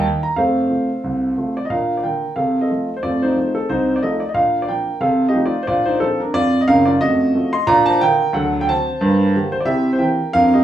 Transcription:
0.00 0.21 D#5 medium
0.00 0.23 G5 medium
0.05 0.23 D#3 soft
0.05 0.23 A#3 soft
0.05 0.23 A#4 medium
0.23 0.37 A#5 medium
0.36 0.65 F2 medium
0.36 0.56 A3 medium
0.36 1.52 A4 medium
0.36 1.52 C5 medium
0.36 1.55 F5 medium
0.69 0.88 C3 soft
0.69 0.88 A3 soft
0.69 0.88 F4 soft
1.04 1.32 C2 medium
1.37 1.55 C3 soft
1.37 1.56 A3 soft
1.37 1.56 F4 medium
1.57 1.63 D5 medium
1.65 1.71 D#5 medium
1.70 1.98 A#2 medium
1.70 1.90 D4 soft
1.70 1.95 A#4 medium
1.70 1.96 F5 medium
1.97 2.04 D5 medium
2.03 2.22 D3 soft
2.03 2.22 A#3 soft
2.03 2.22 F4 soft
2.03 2.35 A#4 medium
2.03 2.36 G5 medium
2.36 2.64 C3 medium
2.36 2.61 A4 medium
2.36 2.62 F5 medium
2.61 2.93 A4 medium
2.61 2.95 D#5 medium
2.70 2.88 F3 soft
2.70 2.88 A3 soft
2.70 2.88 F4 soft
2.97 3.03 C5 medium
3.03 3.31 F2 medium
3.03 3.22 A3 soft
3.03 3.21 F4 medium
3.03 3.22 D5 medium
3.22 3.36 D#4 medium
3.22 3.55 C5 medium
3.36 3.54 F3 soft
3.36 3.55 A3 soft
3.36 3.55 D#4 soft
3.55 3.68 C4 medium
3.55 3.69 A4 medium
3.69 3.97 C2 medium
3.69 3.94 D#4 medium
3.69 3.95 C5 medium
3.96 4.02 D5 medium
4.02 4.20 F3 soft
4.02 4.20 A3 soft
4.02 4.21 D#4 soft
4.02 4.21 A4 medium
4.02 4.22 D#5 medium
4.20 4.28 D5 medium
4.29 4.36 D#5 medium
4.34 4.63 A#2 medium
4.34 4.54 D4 soft
4.34 4.60 A#4 medium
4.34 4.61 F5 medium
4.62 4.69 D5 medium
4.68 4.86 F3 soft
4.68 4.87 A#3 soft
4.68 4.87 D4 soft
4.68 5.00 A#4 medium
4.68 5.02 G5 medium
5.00 5.29 C3 medium
5.00 5.26 A4 medium
5.00 5.28 F5 medium
5.29 5.44 G4 medium
5.29 5.45 D#5 medium
5.34 5.52 F3 soft
5.34 5.53 A3 soft
5.34 5.53 D#4 medium
5.46 5.61 F4 medium
5.46 5.62 D5 medium
5.63 5.69 C5 medium
5.67 5.96 A#2 medium
5.67 5.88 D4 medium
5.67 5.86 F4 medium
5.67 5.87 D5 medium
5.86 6.00 D#4 medium
5.86 6.00 C5 medium
6.00 6.19 F3 soft
6.00 6.20 A#3 soft
6.00 6.20 C4 medium
6.00 6.20 D4 soft
6.00 6.20 A4 medium
6.20 6.35 D4 medium
6.20 6.34 A#4 medium
6.33 6.62 F2 medium
6.33 6.59 F4 medium
6.33 6.61 D5 loud
6.61 6.68 D#5 medium
6.68 6.94 F#1 medium
6.68 6.94 F#2 medium
6.68 6.86 A#4 medium
6.68 6.87 F5 loud
6.85 7.00 F4 medium
6.85 7.00 D5 medium
7.00 7.29 F2 medium
7.00 7.20 A3 medium
7.00 7.34 F#4 medium
7.00 7.51 D#5 loud
7.34 7.53 F3 soft
7.34 7.53 A3 medium
7.34 7.54 F#4 soft
7.53 7.66 D#5 medium
7.53 7.67 C6 loud
7.67 7.96 A#2 loud
7.67 7.87 D4 medium
7.67 7.86 D5 loud
7.67 7.87 A#5 loud
7.86 8.00 C5 medium
7.86 8.00 A5 loud
8.01 8.20 D3 medium
8.01 8.20 A#3 medium
8.01 8.20 F4 medium
8.01 8.33 A#4 medium
8.01 8.34 G5 loud
8.33 8.62 D2 medium
8.33 8.53 F#3 medium
8.33 8.59 A4 medium
8.33 8.60 F#5 medium
8.61 8.68 G5 loud
8.68 8.86 D3 soft
8.68 8.87 C4 soft
8.68 8.87 F#4 medium
8.68 9.51 C5 medium
8.68 9.54 A5 loud
9.01 9.29 G2 loud
9.01 9.20 A#3 medium
9.35 9.53 D3 soft
9.35 9.54 A#3 soft
9.35 9.54 G4 medium
9.52 9.60 C5 medium
9.60 9.67 D5 medium
9.65 9.94 C3 medium
9.65 9.85 E4 medium
9.65 9.91 G4 medium
9.65 9.93 E5 loud
9.93 10.00 C5 medium
9.99 10.18 E3 soft
9.99 10.19 A#3 soft
9.99 10.18 G4 soft
9.99 10.31 A#4 medium
9.99 10.33 G5 medium
10.33 10.62 F2 loud
10.33 10.51 F3 medium
10.33 10.52 A#3 medium
10.33 10.53 D4 medium
10.33 10.52 A#4 medium
10.33 10.53 F5 loud
10.54 10.64 G4 medium
10.54 10.64 D#5 medium

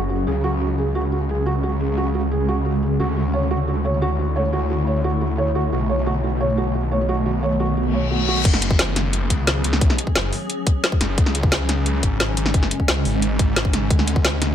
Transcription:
0.00 0.25 F#1 medium
0.00 0.24 F#3 medium
0.00 2.96 C#4 medium
0.00 0.24 G#4 loud
0.10 0.15 F#4 medium
0.27 2.98 C#2 medium
0.27 2.97 C#3 medium
0.27 2.97 G#3 medium
0.27 0.40 G#4 medium
0.44 0.49 F#4 loud
0.61 0.66 F#4 medium
0.78 0.91 G#4 medium
0.95 1.00 F#4 medium
1.12 1.17 F#4 medium
1.29 1.42 G#4 medium
1.46 1.51 F#4 medium
1.63 1.68 F#4 medium
1.80 1.93 G#4 medium
1.97 2.03 F#4 medium
2.14 2.20 F#4 medium
2.31 2.44 G#4 medium
2.48 2.54 F#4 loud
2.65 2.71 F#4 medium
2.83 2.96 G#4 medium
3.00 5.71 D2 medium
3.00 5.70 D3 medium
3.00 8.41 A3 medium
3.00 5.70 E4 medium
3.00 3.05 F#4 loud
3.17 3.22 F#4 medium
3.34 3.42 C#5 medium
3.51 3.56 F#4 loud
3.68 3.73 F#4 medium
3.85 3.94 C#5 medium
4.02 4.07 F#4 loud
4.19 4.24 F#4 medium
4.36 4.45 C#5 medium
4.53 4.58 F#4 medium
4.70 4.75 F#4 medium
4.87 4.96 C#5 medium
5.04 5.09 F#4 medium
5.21 5.26 F#4 medium
5.38 5.47 C#5 medium
5.55 5.60 F#4 medium
5.72 8.43 B1 medium
5.72 8.42 D#3 medium
5.72 8.42 B3 medium
5.72 5.78 F#4 medium
5.89 5.98 C#5 medium
6.06 6.12 F#4 loud
6.23 6.29 F#4 medium
6.41 6.49 C#5 medium
6.58 6.63 F#4 loud
6.75 6.80 F#4 medium
6.92 7.00 C#5 medium
7.09 7.14 F#4 loud
7.26 7.31 F#4 medium
7.43 7.51 C#5 medium
7.60 7.65 F#4 loud
7.77 7.82 F#4 medium
7.77 reverse cymbal medium
7.94 8.03 C#5 medium
8.11 8.24 F#4 medium
8.28 8.37 F#4 medium
8.45 9.29 F#1 medium
8.45 11.15 F#3 medium
8.45 13.86 C#4 medium
8.45 11.15 G#4 loud
8.45 kick loud
8.45 closed hi-hat medium
8.45 crash loud
8.54 snare medium
8.62 closed hi-hat loud
8.71 kick loud
8.79 snare loud
8.79 closed hi-hat medium
8.96 snare medium
8.96 closed hi-hat loud
9.13 closed hi-hat medium
9.30 9.63 C#2 loud
9.30 kick medium
9.30 closed hi-hat loud
9.47 snare loud
9.47 closed hi-hat medium
9.64 9.97 C#2 loud
9.64 closed hi-hat loud
9.73 snare medium
9.81 kick loud
9.81 closed hi-hat medium
9.90 snare medium
9.98 closed hi-hat loud
10.07 kick medium
10.15 10.31 F#1 loud
10.15 snare loud
10.15 closed hi-hat medium
10.33 open hi-hat medium
10.50 closed hi-hat medium
10.67 kick loud
10.67 closed hi-hat loud
10.84 snare loud
10.84 closed hi-hat medium
10.92 kick loud
11.01 11.16 F#1 loud
11.01 snare medium
11.01 closed hi-hat loud
11.18 12.02 C#2 loud
11.18 13.88 C#3 medium
11.18 13.88 G#3 medium
11.18 kick loud
11.18 closed hi-hat medium
11.26 snare soft
11.35 closed hi-hat medium
11.43 kick loud
11.52 snare loud
11.52 closed hi-hat medium
11.69 snare medium
11.69 closed hi-hat medium
11.86 closed hi-hat medium
12.03 12.36 G#1 loud
12.03 kick medium
12.03 closed hi-hat medium
12.20 snare loud
12.20 closed hi-hat medium
12.37 12.70 G#1 loud
12.37 closed hi-hat medium
12.46 snare medium
12.54 kick loud
12.54 closed hi-hat medium
12.63 snare soft
12.71 closed hi-hat medium
12.80 kick medium
12.88 13.04 C#2 loud
12.88 snare loud
12.88 closed hi-hat medium
13.05 13.38 G#1 loud
13.05 open hi-hat medium
13.22 closed hi-hat medium
13.39 13.89 G#1 loud
13.39 kick loud
13.39 closed hi-hat medium
13.56 snare loud
13.56 closed hi-hat medium
13.65 kick loud
13.73 snare medium
13.73 closed hi-hat medium
13.90 14.55 D2 medium
13.90 14.55 D3 medium
13.90 14.55 A3 medium
13.90 14.55 E4 loud
13.90 kick loud
13.90 closed hi-hat medium
13.99 snare soft
14.08 closed hi-hat medium
14.16 kick loud
14.25 snare loud
14.25 closed hi-hat medium
14.42 snare medium
14.42 closed hi-hat medium

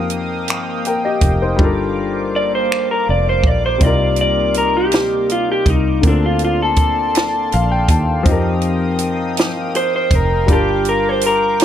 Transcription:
0.00 0.50 F2 medium
0.00 1.53 F3 medium
0.00 10.44 A#3 medium
0.00 1.54 C4 medium
0.00 0.46 D#4 medium
0.00 0.47 G4 medium
0.00 0.48 A#4 medium
0.00 1.57 F5 medium
0.00 3.77 G5 medium
0.00 1.57 D#6 medium
0.10 closed hi-hat medium
0.48 1.19 G2 loud
0.48 finger snap medium
0.48 closed hi-hat medium
0.85 1.04 A#4 medium
0.85 1.03 G5 medium
0.85 closed hi-hat medium
1.05 1.40 G4 medium
1.05 1.39 D#5 medium
1.21 1.60 F1 medium
1.21 kick medium
1.21 closed hi-hat medium
1.42 1.77 D#4 medium
1.42 1.76 C5 medium
1.56 3.03 G1 loud
1.56 3.76 G3 medium
1.56 3.77 D4 medium
1.56 3.78 F4 medium
1.56 5.99 F5 medium
1.56 5.99 D6 medium
1.56 kick loud
1.63 3.79 A4 medium
1.63 3.80 A#4 medium
2.36 2.52 D5 medium
2.55 2.91 C5 medium
2.72 finger snap medium
2.91 3.09 A#4 medium
3.09 3.45 F1 medium
3.09 3.28 D5 medium
3.29 3.47 C5 medium
3.44 3.78 A#1 medium
3.44 3.64 D5 medium
3.44 kick medium
3.66 3.83 C5 medium
3.78 4.94 C2 loud
3.78 5.98 C3 medium
3.78 5.99 G3 medium
3.78 6.01 D#4 medium
3.78 6.00 D5 medium
3.78 kick loud
3.78 closed hi-hat medium
3.83 6.00 D#4 medium
3.83 6.01 F4 medium
3.83 6.02 A#4 medium
3.83 4.20 D5 loud
4.16 closed hi-hat soft
4.21 4.57 D5 medium
4.54 4.75 A#4 medium
4.54 closed hi-hat medium
4.77 5.31 G4 medium
4.92 5.63 D2 medium
4.92 snare medium
4.92 closed hi-hat medium
5.29 5.50 F4 medium
5.29 closed hi-hat medium
5.52 5.69 G4 medium
5.66 6.00 C2 medium
5.66 6.06 D#4 medium
5.66 kick loud
5.66 closed hi-hat medium
6.01 7.48 D2 loud
6.01 8.20 D3 medium
6.01 8.22 A#3 medium
6.01 8.22 C4 medium
6.01 8.24 D5 medium
6.01 8.24 A5 medium
6.01 8.24 C6 medium
6.01 kick loud
6.01 closed hi-hat medium
6.07 6.24 D4 medium
6.07 8.23 F4 medium
6.07 8.24 A4 medium
6.26 6.41 F4 medium
6.39 closed hi-hat soft
6.45 6.60 F4 medium
6.62 8.42 A4 medium
6.76 kick medium
6.76 closed hi-hat medium
7.15 snare medium
7.15 closed hi-hat medium
7.52 7.86 A#1 medium
7.52 7.70 F5 medium
7.52 closed hi-hat medium
7.71 7.88 G5 medium
7.88 8.22 D#2 medium
7.88 8.24 A5 medium
7.88 kick medium
7.88 closed hi-hat medium
8.23 9.38 F2 loud
8.23 10.43 F3 medium
8.23 10.44 C4 medium
8.23 10.44 D#4 medium
8.23 11.64 F5 medium
8.23 11.64 G5 medium
8.23 10.46 D#6 medium
8.23 kick loud
8.23 closed hi-hat medium
8.29 10.45 G4 medium
8.29 10.47 A#4 medium
8.61 closed hi-hat soft
8.99 closed hi-hat medium
9.37 10.08 G2 loud
9.37 snare medium
9.37 closed hi-hat medium
9.75 9.94 C5 medium
9.75 closed hi-hat medium
9.96 10.15 C5 medium
10.11 10.49 F1 medium
10.11 kick medium
10.11 closed hi-hat medium
10.15 10.51 A#4 medium
10.46 11.64 G1 loud
10.46 11.64 G3 medium
10.46 11.64 D4 medium
10.46 11.64 F4 medium
10.46 11.64 A#4 medium
10.46 11.64 D6 medium
10.46 kick loud
10.46 closed hi-hat medium
10.52 10.88 G4 medium
10.52 11.64 A#4 medium
10.52 11.64 A5 medium
10.85 11.09 A#4 medium
10.85 closed hi-hat soft
11.09 11.25 C5 medium
11.21 closed hi-hat medium
11.26 11.62 A#4 medium
11.60 closed hi-hat medium

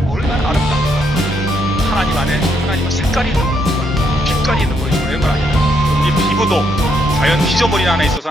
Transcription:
0.00 0.21 D1 medium
0.00 0.15 D2 medium
0.20 0.49 D2 loud
0.20 floor tom loud
0.24 0.52 D1 loud
0.24 0.53 D2 loud
0.39 floor tom medium
0.51 1.12 D1 loud
0.51 1.13 D2 loud
0.51 kick loud
0.51 crash loud
0.55 1.16 D2 loud
0.55 0.70 A4 loud
0.71 0.85 C5 medium
0.84 1.00 D5 medium
0.84 closed hi-hat medium
1.01 1.15 G5 loud
1.01 closed hi-hat medium
1.14 1.74 G1 medium
1.14 1.76 G2 loud
1.14 1.31 F5 loud
1.14 snare loud
1.14 closed hi-hat loud
1.31 1.46 G5 medium
1.31 closed hi-hat soft
1.47 2.08 D5 loud
1.47 closed hi-hat medium
1.77 2.37 D1 loud
1.77 2.39 D2 medium
1.77 kick loud
1.77 closed hi-hat loud
1.95 closed hi-hat medium
2.11 closed hi-hat medium
2.26 snare soft
2.26 closed hi-hat soft
2.39 3.00 F1 loud
2.39 3.00 F2 loud
2.39 snare loud
2.39 closed hi-hat loud
2.58 snare soft
2.72 closed hi-hat medium
3.01 3.33 D1 loud
3.01 3.32 D2 loud
3.01 kick loud
3.01 closed hi-hat medium
3.05 3.35 D2 loud
3.32 3.93 C2 medium
3.32 3.93 C3 loud
3.32 3.50 C5 medium
3.32 kick loud
3.32 closed hi-hat medium
3.37 3.97 C3 medium
3.53 3.82 D5 loud
3.65 snare loud
3.65 closed hi-hat loud
3.81 3.97 F5 loud
3.93 4.57 D2 loud
3.93 4.58 D5 loud
3.93 kick loud
3.93 closed hi-hat medium
3.97 4.56 D1 medium
3.97 4.60 D2 loud
4.28 closed hi-hat medium
4.58 4.89 C2 loud
4.58 4.88 C3 loud
4.58 kick loud
4.58 closed hi-hat medium
4.76 snare soft
4.76 closed hi-hat soft
4.89 5.20 D1 medium
4.89 5.15 D2 medium
4.89 5.52 F5 medium
4.89 snare loud
4.89 closed hi-hat loud
5.08 snare soft
5.20 5.52 D1 loud
5.20 5.49 D2 loud
5.20 kick loud
5.20 closed hi-hat medium
5.50 6.13 D2 loud
5.50 kick loud
5.50 crash loud
5.54 6.13 D1 loud
5.54 6.15 C5 medium
5.85 closed hi-hat medium
6.01 closed hi-hat medium
6.13 6.75 G1 loud
6.13 6.76 G2 loud
6.13 snare loud
6.13 closed hi-hat loud
6.18 6.48 C5 loud
6.32 closed hi-hat soft
6.47 6.79 D5 loud
6.47 closed hi-hat medium
6.77 7.37 D1 medium
6.77 7.41 D2 medium
6.77 kick loud
6.77 closed hi-hat loud
6.83 7.11 C5 medium
6.93 closed hi-hat medium
7.09 closed hi-hat medium
7.13 8.17 A4 loud
7.25 snare soft
7.25 closed hi-hat soft
7.40 8.01 F1 loud
7.40 8.02 F2 loud
7.40 snare loud
7.40 closed hi-hat medium
7.72 closed hi-hat medium
8.03 8.17 D1 medium
8.03 8.17 D2 loud
8.03 kick loud
8.03 closed hi-hat loud

